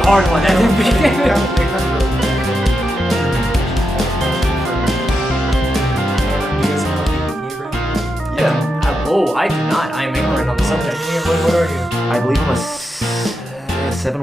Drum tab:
CC |x---------------|----------------|--------------x-|----------------|
HH |--xxxxxxx-x-x-xx|x-xxx-xxxxx-x-xx|x-xxxxxxx-x-x---|--xxx-xxxxx-x-xx|
SD |----o-------o---|--o-o-------o---|--o-o--o----o---|----o-------o---|
BD |o-o-----o-----o-|--o-----o-------|o-o-----o-----o-|--o-----o-------|

CC |----------------|----------------|----------------|----------------|
HH |x-x-x-x-x-x-x-x-|x-x-x-x-x-x-x-x-|x-x-x-x-x-x-x-x-|x-x-x-x-x-x-x-x-|
SD |--------o-------|--------o-------|--o-----o-------|------o-o-------|
BD |o---------------|o---------------|o---------------|o---------------|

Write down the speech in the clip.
hard one no, I mean, it, comes, it comes really naturally to me. I Mhm. That's just kind of how I prefer to be anyway. Mhm. I don't know. Do you guys know what the Enneagram is? I yeah. do- I, oh, I do not. I am ignorant Oh. on the Oh, subject. What, what are you? I believe I'm a s- uh, seven